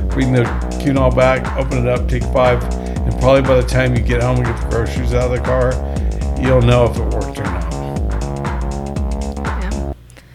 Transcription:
Already playing: analog synth bass F#1
0.11 clap, closed hi-hat
0.21 analog synth bass B1, open hi-hat
0.36 closed hi-hat
0.46 kick, clap, closed hi-hat
0.61 analog synth bass B1, closed hi-hat
0.71 open hi-hat
0.86 closed hi-hat
0.96 analog synth bass B1, kick, closed hi-hat
1.11 closed hi-hat
1.21 open hi-hat
1.36 analog synth bass B1, closed hi-hat
1.46 kick, clap, closed hi-hat
1.61 closed hi-hat
1.71 analog synth bass B1, open hi-hat
1.96 analog synth bass F#1, kick, closed hi-hat
2.11 open hi-hat
2.21 analog synth bass B1, kick, open hi-hat
2.36 closed hi-hat
2.46 kick, clap, closed hi-hat
2.61 analog synth bass B1, closed hi-hat
2.71 open hi-hat
2.86 closed hi-hat
2.96 analog synth bass B1, kick, closed hi-hat
3.11 closed hi-hat
3.21 open hi-hat
3.36 analog synth bass B1, closed hi-hat
3.46 kick, clap, closed hi-hat
3.61 closed hi-hat
3.71 analog synth bass B1, open hi-hat
3.86 closed hi-hat
3.96 analog synth bass F#1, kick, closed hi-hat
4.11 clap, closed hi-hat
4.21 analog synth bass B1, open hi-hat
4.36 closed hi-hat
4.46 kick, clap, closed hi-hat
4.61 analog synth bass C#2, closed hi-hat
4.71 open hi-hat
4.86 closed hi-hat
4.96 analog synth bass C#2, kick, closed hi-hat
5.11 closed hi-hat
5.21 open hi-hat
5.36 analog synth bass C#2, closed hi-hat
5.46 kick, clap, closed hi-hat
5.61 closed hi-hat
5.71 analog synth bass C#2, open hi-hat
5.96 analog synth bass G#1, kick, closed hi-hat
6.11 open hi-hat
6.21 analog synth bass C#2, kick, open hi-hat
6.36 closed hi-hat
6.46 kick, clap, closed hi-hat
6.61 analog synth bass C#2, closed hi-hat
6.71 open hi-hat
6.86 closed hi-hat
6.96 analog synth bass C#2, kick, closed hi-hat
7.11 closed hi-hat
7.21 open hi-hat
7.36 analog synth bass C#2, closed hi-hat
7.46 kick, clap, closed hi-hat
7.61 closed hi-hat
7.71 analog synth bass C#2, open hi-hat
7.96 analog synth bass G#1, kick, closed hi-hat
8.11 clap, closed hi-hat
8.21 analog synth bass C#2, open hi-hat
8.36 closed hi-hat
8.46 kick, clap, closed hi-hat
8.61 analog synth bass C#2, closed hi-hat
8.71 open hi-hat
8.86 closed hi-hat
8.96 analog synth bass C#2, kick, closed hi-hat
9.11 closed hi-hat
9.21 open hi-hat
9.36 analog synth bass C#2, closed hi-hat
9.46 kick, clap, closed hi-hat
9.62 closed hi-hat
9.71 analog synth bass C#2, open hi-hat

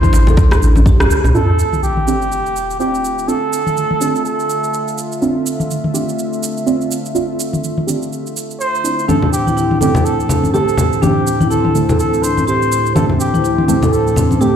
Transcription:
Already playing: analog synth bass D2, muted trumpet C5
0.03 marimba D4, kick, mid tom, shaker
0.13 analog synth bass A1, djembe slap, shaker
0.27 marimba A4, low conga, shaker
0.37 analog synth bass D2, kick, djembe slap, shaker
0.51 cross-stick, djembe slap, shaker
0.62 analog synth bass A1, marimba D4, shaker
0.76 djembe tone, high conga, shaker
0.86 marimba G4, kick, high tom, shaker
1.00 cross-stick, high tom, djembe bass, shaker
1.10 analog synth bass D2, marimba G4, shaker
1.24 analog synth bass C2, mid tom, djembe tone, shaker
1.34 analog synth pad D3 A3 F4 E5, synth stab C4 D4 F4, muted trumpet A4, sub drop, shaker
1.59 shaker
1.73 mid tom, shaker
1.83 muted trumpet G4, shaker
1.97 mid tom
2.07 synth stab C4 D4 G4, shaker
2.22 shaker
2.32 shaker
2.46 shaker
2.56 shaker
2.70 shaker
2.79 synth stab C4 D4 F4, muted trumpet G4, shaker
2.95 shaker
3.05 shaker
3.19 shaker
3.28 synth stab C4 D4 F4, muted trumpet A4, shaker
3.53 shaker
3.67 mid tom, shaker
3.77 shaker
3.91 mid tom
4.01 synth stab C4 D4 G4, shaker
4.15 shaker
4.25 muted trumpet A4, shaker
4.40 shaker
4.50 shaker
4.64 shaker
4.74 shaker
4.88 shaker
4.98 shaker
5.12 shaker
5.21 synth stab C4 D4 F4, shaker
5.46 shaker
5.60 mid tom, shaker
5.71 shaker
5.84 mid tom
5.94 synth stab C4 D4 G4, shaker
6.09 shaker
6.19 shaker
6.33 shaker
6.43 shaker
6.57 shaker
6.66 synth stab C4 D4 F4, shaker
6.81 shaker
6.91 shaker
7.06 shaker
7.15 synth stab C4 D4 F4, shaker
7.40 shaker
7.53 mid tom, shaker
7.64 shaker
7.78 mid tom
7.87 synth stab C4 D4 G4, shaker
8.02 shaker
8.13 shaker
8.27 shaker
8.37 shaker
8.51 shaker
8.60 muted trumpet C5, shaker
8.75 shaker
8.84 synth stab C4 D4 E4, shaker
8.99 shaker
9.08 analog synth pad D2 A2 E3 C4 C5, synth stab D3 A3 C4 G4, marimba D4, muted trumpet A4, high conga, shaker
9.22 low conga
9.32 muted trumpet G4, shaker
9.47 marimba E4, mid tom, shaker
9.57 marimba E4, shaker
9.71 marimba D4, mid tom
9.81 synth stab D3 A3 C4 A4, muted trumpet G4, high conga, shaker
9.95 marimba A4, low conga, shaker
10.05 muted trumpet A4, shaker
10.20 shaker
10.29 marimba D4, low conga, shaker
10.44 high conga, shaker
10.54 synth stab D3 A3 C4 G4, marimba G4, muted trumpet A4, shaker
10.69 shaker
10.78 marimba G4, low conga, shaker
10.93 shaker
11.02 synth stab D3 A3 C4 G4, marimba D4, muted trumpet G4, high conga, shaker
11.27 shaker
11.41 marimba E4, mid tom, high conga, shaker
11.50 marimba E4, muted trumpet A4, shaker
11.65 marimba D4, mid tom
11.75 synth stab D3 A3 C4 A4, shaker
11.89 marimba A4, low conga, shaker
11.99 muted trumpet A4, shaker
12.14 shaker
12.23 marimba D4, muted trumpet C5, shaker
12.37 high conga, shaker
12.47 marimba G4, muted trumpet C5, shaker
12.62 shaker
12.71 marimba G4, shaker
12.86 shaker
12.95 synth stab D3 A3 C4 G4, marimba D4, muted trumpet A4, high conga, shaker
13.09 low conga
13.19 muted trumpet G4, shaker
13.34 marimba E4, mid tom, shaker
13.44 marimba E4, shaker
13.58 marimba D4, mid tom
13.68 synth stab D3 A3 C4 A4, muted trumpet G4, high conga, shaker
13.82 marimba A4, low conga, shaker
13.92 muted trumpet A4, shaker
14.07 shaker
14.16 marimba D4, low conga, shaker
14.31 high conga, shaker
14.41 synth stab D3 A3 C4 G4, marimba G4, muted trumpet G4, shaker

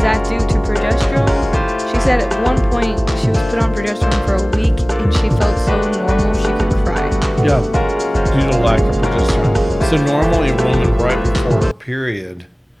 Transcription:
Already playing: tine electric piano G#3 C#4 F4 F#4 A#4
0.13 log drum bass F#1, shaker
0.24 shaker
0.39 log drum bass F1, shaker
0.50 log drum bass F#1, kick, shaker
0.65 log drum bass F#1, shaker
0.75 tine electric piano G#3 C#4 F4 F#4 C5 F5, cross-stick, shaker
0.84 tine electric piano C#5
0.91 log drum bass A#1, shaker
1.02 log drum bass F#1, tine electric piano G#5, kick, clap, shaker
1.17 mid tom, shaker
1.27 log drum bass F#1, tine electric piano G#3 C#4 F4 F#4 A#4 A#5, kick, cross-stick, open hi-hat, shaker
1.43 log drum bass F1, shaker
1.53 tine electric piano A3 E4 F4 G4 C5, kick, shaker
1.69 shaker
1.79 shaker
1.94 log drum bass F1, tine electric piano A3 E4 F4 G4 A4, shaker
2.05 kick, shaker
2.20 log drum bass G1, shaker
2.30 tine electric piano A3 E4 F4 G4 C5, cross-stick, shaker
2.46 log drum bass F1, cross-stick, shaker
2.57 log drum bass G1, kick, shaker
2.72 log drum bass F1, shaker
2.82 tine electric piano A5, cross-stick, shaker
2.98 log drum bass G1, shaker
3.08 tine electric piano G5, kick, clap, shaker
3.23 tine electric piano E5, mid tom, shaker
3.34 tine electric piano A#3 D4 F4 A4 C5, kick, open hi-hat, shaker
3.50 shaker
3.60 kick, shaker
3.76 shaker
3.86 shaker
4.01 log drum bass A#1, tine electric piano A#3 D4 F4 A4 C5, shaker
4.12 kick, clap, shaker
4.27 log drum bass A#1, shaker
4.38 shaker
4.53 log drum bass A1, cross-stick, shaker
4.64 log drum bass A#1, kick, shaker
4.79 log drum bass A#1, shaker
4.89 tine electric piano A#3 D4 F4 A4 D5, cross-stick, shaker
5.05 log drum bass D2
5.15 log drum bass A#1, tine electric piano A5, kick, clap, shaker
5.31 mid tom, shaker
5.41 log drum bass A#1, tine electric piano A#3 D4 F4 A4 C5, kick, cross-stick, open hi-hat, shaker
5.56 log drum bass A1, shaker
5.67 analog synth pad D3 G3 A3 B3 F#5, tine electric piano A3 D4 F#4 G4 B4, marimba A4 B4 F#5, kick, shaker
5.83 shaker
5.93 shaker
6.08 log drum bass G1, tine electric piano A3 D4 F#4 G4 B4, marimba A4 B4 F#5, shaker
6.19 kick, shaker
6.34 log drum bass G1, shaker
6.44 tine electric piano A3 D4 F#4 G4 B4, marimba A4 B4 F#5, cross-stick, shaker
6.59 log drum bass F#1, cross-stick, shaker
6.71 log drum bass G1, kick, shaker
6.85 log drum bass F#1, shaker
6.96 tine electric piano A3 D4 F#4 G4 B4, marimba A4 B4 F#5, cross-stick, shaker
7.12 log drum bass G1, shaker
7.22 kick, clap, shaker
7.37 marimba A4 B4 F#5, mid tom, shaker
7.48 kick, open hi-hat, shaker
7.63 shaker
7.73 analog synth pad C#3 F#3 G#3 A#3 F5, tine electric piano G#3 C#4 F4 F#4 A#4, marimba G#4 A#4 F5, kick, shaker
7.89 shaker
8.00 shaker
8.14 log drum bass F#1, tine electric piano G#3 C#4 F4 F#4 C5, shaker
8.26 kick, shaker
8.41 log drum bass F#1, shaker
8.52 marimba G#4 A#4 F5, shaker
8.67 log drum bass F1, shaker
8.78 log drum bass F#1, marimba G#4 A#4 F5, kick, shaker
8.93 log drum bass F#1, shaker
9.03 tine electric piano G#3 C#4 F4 F#4 A#4, cross-stick, shaker
9.18 log drum bass A#1, marimba G#4 A#4 F5, shaker
9.29 log drum bass F#1, tine electric piano G#5, kick, clap, shaker
9.45 tine electric piano F#5, mid tom, shaker
9.55 log drum bass F#1, marimba G#4 A#4 F5, tine electric piano D#5, kick, cross-stick, open hi-hat, shaker
9.70 log drum bass F1, tine electric piano C#5, shaker
9.80 analog synth pad C3 F3 G3 A3 E5, tine electric piano A3 E4 F4 G4 C5, marimba G4 A4 E5, kick, shaker
9.96 shaker
10.07 shaker
10.21 log drum bass F1, tine electric piano A3 E4 F4 G4 B4, marimba G4 A4 E5, shaker
10.33 kick, shaker
10.48 log drum bass G1, shaker
10.58 tine electric piano A3 E4 F4 G4 A4, marimba G4 A4 E5, cross-stick, shaker
10.73 log drum bass F1, cross-stick, shaker
10.85 log drum bass G1, kick, shaker
10.99 log drum bass F1, shaker
11.10 tine electric piano A3 E4 F4 G4 B4, marimba G4 A4 E5, cross-stick, shaker
11.25 log drum bass G1, shaker
11.36 kick, clap, shaker
11.51 marimba G4 A4 E5, mid tom, shaker
11.62 tine electric piano A#3 D4 F4 A4 C5, analog synth pad A#3 D4 A4, kick, open hi-hat, shaker

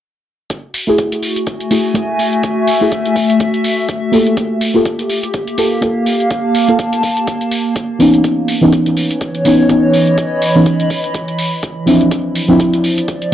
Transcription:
0.50 ambient pad F#4, kick, closed hi-hat
0.74 open hi-hat
0.81 ambient pad A3
0.87 synth stab A3 E4 F#4 G#4
0.98 kick, closed hi-hat
1.12 closed hi-hat
1.18 ambient pad G#5
1.23 open hi-hat
1.36 ambient pad E5, closed hi-hat
1.47 kick, closed hi-hat
1.60 closed hi-hat
1.70 synth stab A3 E4 F#4 G#4, open hi-hat
1.94 synth stab A3 E4 F#4 G#4, kick, closed hi-hat
2.19 open hi-hat
2.33 closed hi-hat
2.43 kick, closed hi-hat
2.68 open hi-hat
2.81 synth stab A3 E4 F#4 G#4
2.92 kick, closed hi-hat
3.05 closed hi-hat
3.16 kick, open hi-hat
3.30 closed hi-hat
3.40 kick, closed hi-hat
3.54 closed hi-hat
3.64 open hi-hat
3.89 kick, closed hi-hat
4.12 synth stab A#3 F4 G4 A4, open hi-hat
4.27 closed hi-hat
4.37 ambient pad G4, kick, closed hi-hat
4.61 open hi-hat
4.68 ambient pad A#3
4.74 synth stab A#3 F4 G4 A4
4.85 kick, closed hi-hat
4.99 closed hi-hat
5.09 open hi-hat
5.23 closed hi-hat
5.33 ambient pad F5, kick, closed hi-hat
5.48 closed hi-hat
5.58 synth stab A#3 F4 G4 A4, open hi-hat
5.81 synth stab A#3 F4 G4 A4, kick, closed hi-hat
6.06 open hi-hat
6.12 ambient pad A5
6.20 closed hi-hat
6.30 kick, closed hi-hat
6.55 open hi-hat
6.68 synth stab A#3 F4 G4 A4, closed hi-hat
6.79 kick, closed hi-hat
6.93 closed hi-hat
7.03 kick, open hi-hat
7.17 closed hi-hat
7.27 kick, closed hi-hat
7.41 closed hi-hat
7.52 open hi-hat
7.76 kick, closed hi-hat
7.99 synth stab E3 B3 C#4 D#4, open hi-hat
8.14 closed hi-hat
8.24 ambient pad E3, kick, closed hi-hat
8.48 open hi-hat
8.60 synth stab E3 B3 C#4 D#4, ambient pad C#5
8.73 kick, closed hi-hat
8.86 closed hi-hat
8.97 open hi-hat
9.11 closed hi-hat
9.21 kick, closed hi-hat
9.35 closed hi-hat
9.43 synth stab E3 B3 C#4 D#4, ambient pad D#5, open hi-hat
9.68 synth stab E3 B3 C#4 D#4, kick, closed hi-hat
9.83 ambient pad B5
9.93 open hi-hat
10.07 closed hi-hat
10.18 kick, closed hi-hat
10.42 open hi-hat
10.55 synth stab E3 B3 C#4 D#4
10.66 kick, closed hi-hat
10.80 closed hi-hat
10.90 kick, open hi-hat
11.04 closed hi-hat
11.14 kick, closed hi-hat
11.28 closed hi-hat
11.39 open hi-hat
11.63 kick, closed hi-hat
11.86 synth stab F3 C4 D4 E4, open hi-hat
12.01 closed hi-hat
12.11 ambient pad F3, kick, closed hi-hat
12.35 open hi-hat
12.41 ambient pad D5
12.48 synth stab F3 C4 D4 E4
12.60 kick, closed hi-hat
12.68 ambient pad E5
12.73 closed hi-hat
12.84 open hi-hat
12.98 closed hi-hat
13.08 kick, closed hi-hat
13.22 closed hi-hat

